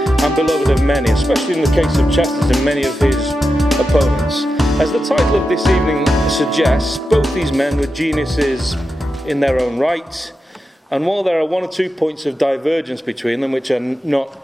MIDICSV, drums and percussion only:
0, 0, Header, 1, 2, 480
1, 0, Start_track
1, 0, Tempo, 588235
1, 1585, Time_signature, 4, 2, 24, 8
1, 9985, End_track
2, 0, Start_track
2, 0, Title_t, "Drums"
2, 51, Note_on_c, 9, 36, 105
2, 54, Note_on_c, 9, 42, 62
2, 133, Note_off_c, 9, 36, 0
2, 136, Note_off_c, 9, 42, 0
2, 149, Note_on_c, 9, 42, 71
2, 153, Note_on_c, 9, 38, 127
2, 153, Note_on_c, 9, 54, 107
2, 231, Note_off_c, 9, 42, 0
2, 234, Note_off_c, 9, 38, 0
2, 235, Note_off_c, 9, 54, 0
2, 293, Note_on_c, 9, 42, 48
2, 374, Note_off_c, 9, 42, 0
2, 391, Note_on_c, 9, 46, 85
2, 391, Note_on_c, 9, 54, 74
2, 473, Note_off_c, 9, 46, 0
2, 473, Note_off_c, 9, 54, 0
2, 534, Note_on_c, 9, 42, 61
2, 535, Note_on_c, 9, 36, 94
2, 616, Note_off_c, 9, 42, 0
2, 617, Note_off_c, 9, 36, 0
2, 629, Note_on_c, 9, 36, 93
2, 629, Note_on_c, 9, 42, 77
2, 711, Note_off_c, 9, 36, 0
2, 711, Note_off_c, 9, 42, 0
2, 776, Note_on_c, 9, 42, 60
2, 857, Note_off_c, 9, 42, 0
2, 868, Note_on_c, 9, 36, 98
2, 870, Note_on_c, 9, 42, 80
2, 870, Note_on_c, 9, 54, 66
2, 949, Note_off_c, 9, 36, 0
2, 951, Note_off_c, 9, 54, 0
2, 952, Note_off_c, 9, 42, 0
2, 1014, Note_on_c, 9, 42, 61
2, 1095, Note_off_c, 9, 42, 0
2, 1108, Note_on_c, 9, 38, 127
2, 1109, Note_on_c, 9, 54, 89
2, 1110, Note_on_c, 9, 42, 72
2, 1190, Note_off_c, 9, 38, 0
2, 1191, Note_off_c, 9, 54, 0
2, 1192, Note_off_c, 9, 42, 0
2, 1253, Note_on_c, 9, 42, 52
2, 1335, Note_off_c, 9, 42, 0
2, 1348, Note_on_c, 9, 36, 95
2, 1349, Note_on_c, 9, 42, 70
2, 1349, Note_on_c, 9, 54, 71
2, 1430, Note_off_c, 9, 36, 0
2, 1430, Note_off_c, 9, 54, 0
2, 1431, Note_off_c, 9, 42, 0
2, 1496, Note_on_c, 9, 42, 49
2, 1578, Note_off_c, 9, 42, 0
2, 1587, Note_on_c, 9, 42, 77
2, 1587, Note_on_c, 9, 54, 73
2, 1588, Note_on_c, 9, 36, 115
2, 1669, Note_off_c, 9, 36, 0
2, 1669, Note_off_c, 9, 42, 0
2, 1669, Note_off_c, 9, 54, 0
2, 1736, Note_on_c, 9, 42, 49
2, 1817, Note_off_c, 9, 42, 0
2, 1830, Note_on_c, 9, 42, 68
2, 1830, Note_on_c, 9, 54, 67
2, 1911, Note_off_c, 9, 42, 0
2, 1912, Note_off_c, 9, 54, 0
2, 1972, Note_on_c, 9, 36, 96
2, 1976, Note_on_c, 9, 42, 63
2, 2053, Note_off_c, 9, 36, 0
2, 2057, Note_off_c, 9, 42, 0
2, 2066, Note_on_c, 9, 42, 74
2, 2069, Note_on_c, 9, 38, 121
2, 2070, Note_on_c, 9, 54, 98
2, 2147, Note_off_c, 9, 42, 0
2, 2151, Note_off_c, 9, 38, 0
2, 2152, Note_off_c, 9, 54, 0
2, 2213, Note_on_c, 9, 42, 49
2, 2294, Note_off_c, 9, 42, 0
2, 2309, Note_on_c, 9, 46, 87
2, 2309, Note_on_c, 9, 54, 77
2, 2390, Note_off_c, 9, 46, 0
2, 2390, Note_off_c, 9, 54, 0
2, 2454, Note_on_c, 9, 42, 61
2, 2455, Note_on_c, 9, 36, 95
2, 2535, Note_off_c, 9, 42, 0
2, 2537, Note_off_c, 9, 36, 0
2, 2546, Note_on_c, 9, 42, 84
2, 2627, Note_off_c, 9, 42, 0
2, 2696, Note_on_c, 9, 42, 62
2, 2777, Note_off_c, 9, 42, 0
2, 2791, Note_on_c, 9, 42, 81
2, 2791, Note_on_c, 9, 54, 70
2, 2872, Note_off_c, 9, 54, 0
2, 2873, Note_off_c, 9, 42, 0
2, 2934, Note_on_c, 9, 36, 89
2, 2936, Note_on_c, 9, 42, 63
2, 3016, Note_off_c, 9, 36, 0
2, 3018, Note_off_c, 9, 42, 0
2, 3030, Note_on_c, 9, 38, 124
2, 3031, Note_on_c, 9, 42, 73
2, 3031, Note_on_c, 9, 54, 93
2, 3111, Note_off_c, 9, 38, 0
2, 3112, Note_off_c, 9, 54, 0
2, 3113, Note_off_c, 9, 42, 0
2, 3174, Note_on_c, 9, 36, 111
2, 3176, Note_on_c, 9, 42, 52
2, 3255, Note_off_c, 9, 36, 0
2, 3257, Note_off_c, 9, 42, 0
2, 3269, Note_on_c, 9, 36, 92
2, 3271, Note_on_c, 9, 42, 73
2, 3271, Note_on_c, 9, 54, 67
2, 3351, Note_off_c, 9, 36, 0
2, 3352, Note_off_c, 9, 54, 0
2, 3353, Note_off_c, 9, 42, 0
2, 3418, Note_on_c, 9, 42, 50
2, 3500, Note_off_c, 9, 42, 0
2, 3748, Note_on_c, 9, 36, 105
2, 3750, Note_on_c, 9, 38, 109
2, 3750, Note_on_c, 9, 49, 88
2, 3830, Note_off_c, 9, 36, 0
2, 3832, Note_off_c, 9, 38, 0
2, 3832, Note_off_c, 9, 49, 0
2, 4229, Note_on_c, 9, 36, 119
2, 4229, Note_on_c, 9, 38, 115
2, 4310, Note_off_c, 9, 36, 0
2, 4310, Note_off_c, 9, 38, 0
2, 4614, Note_on_c, 9, 36, 122
2, 4614, Note_on_c, 9, 38, 116
2, 4695, Note_off_c, 9, 36, 0
2, 4696, Note_off_c, 9, 38, 0
2, 4948, Note_on_c, 9, 36, 120
2, 4949, Note_on_c, 9, 38, 115
2, 4949, Note_on_c, 9, 49, 85
2, 5030, Note_off_c, 9, 36, 0
2, 5030, Note_off_c, 9, 38, 0
2, 5030, Note_off_c, 9, 49, 0
2, 5429, Note_on_c, 9, 36, 110
2, 5429, Note_on_c, 9, 42, 78
2, 5510, Note_off_c, 9, 36, 0
2, 5511, Note_off_c, 9, 42, 0
2, 5577, Note_on_c, 9, 42, 44
2, 5659, Note_off_c, 9, 42, 0
2, 5669, Note_on_c, 9, 42, 63
2, 5751, Note_off_c, 9, 42, 0
2, 5812, Note_on_c, 9, 36, 98
2, 5812, Note_on_c, 9, 42, 59
2, 5893, Note_off_c, 9, 36, 0
2, 5894, Note_off_c, 9, 42, 0
2, 5908, Note_on_c, 9, 42, 77
2, 5911, Note_on_c, 9, 38, 118
2, 5989, Note_off_c, 9, 42, 0
2, 5992, Note_off_c, 9, 38, 0
2, 6052, Note_on_c, 9, 42, 50
2, 6134, Note_off_c, 9, 42, 0
2, 6149, Note_on_c, 9, 46, 88
2, 6231, Note_off_c, 9, 46, 0
2, 6293, Note_on_c, 9, 42, 57
2, 6295, Note_on_c, 9, 36, 89
2, 6375, Note_off_c, 9, 42, 0
2, 6377, Note_off_c, 9, 36, 0
2, 6386, Note_on_c, 9, 42, 79
2, 6467, Note_off_c, 9, 42, 0
2, 6535, Note_on_c, 9, 42, 61
2, 6616, Note_off_c, 9, 42, 0
2, 6630, Note_on_c, 9, 42, 77
2, 6712, Note_off_c, 9, 42, 0
2, 6774, Note_on_c, 9, 36, 89
2, 6775, Note_on_c, 9, 42, 54
2, 6855, Note_off_c, 9, 36, 0
2, 6856, Note_off_c, 9, 42, 0
2, 6865, Note_on_c, 9, 38, 118
2, 6867, Note_on_c, 9, 42, 69
2, 6947, Note_off_c, 9, 38, 0
2, 6948, Note_off_c, 9, 42, 0
2, 7012, Note_on_c, 9, 36, 109
2, 7012, Note_on_c, 9, 42, 53
2, 7093, Note_off_c, 9, 36, 0
2, 7094, Note_off_c, 9, 42, 0
2, 7109, Note_on_c, 9, 36, 89
2, 7111, Note_on_c, 9, 42, 63
2, 7191, Note_off_c, 9, 36, 0
2, 7193, Note_off_c, 9, 42, 0
2, 7257, Note_on_c, 9, 42, 51
2, 7338, Note_off_c, 9, 42, 0
2, 7349, Note_on_c, 9, 36, 114
2, 7349, Note_on_c, 9, 42, 75
2, 7430, Note_off_c, 9, 36, 0
2, 7430, Note_off_c, 9, 42, 0
2, 7499, Note_on_c, 9, 42, 46
2, 7580, Note_off_c, 9, 42, 0
2, 7588, Note_on_c, 9, 42, 69
2, 7670, Note_off_c, 9, 42, 0
2, 7732, Note_on_c, 9, 36, 98
2, 7734, Note_on_c, 9, 42, 63
2, 7813, Note_off_c, 9, 36, 0
2, 7816, Note_off_c, 9, 42, 0
2, 7827, Note_on_c, 9, 42, 78
2, 7830, Note_on_c, 9, 38, 127
2, 7908, Note_off_c, 9, 42, 0
2, 7912, Note_off_c, 9, 38, 0
2, 7973, Note_on_c, 9, 42, 49
2, 8054, Note_off_c, 9, 42, 0
2, 8068, Note_on_c, 9, 46, 86
2, 8150, Note_off_c, 9, 46, 0
2, 8213, Note_on_c, 9, 42, 59
2, 8214, Note_on_c, 9, 36, 95
2, 8294, Note_off_c, 9, 42, 0
2, 8296, Note_off_c, 9, 36, 0
2, 9985, End_track
0, 0, End_of_file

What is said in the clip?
and beloved of many, especially in the case of Chesterton, many of his opponents. As the title of this evening suggests, both these men were geniuses in their own right. And while there are one or two points of divergence between them, which are not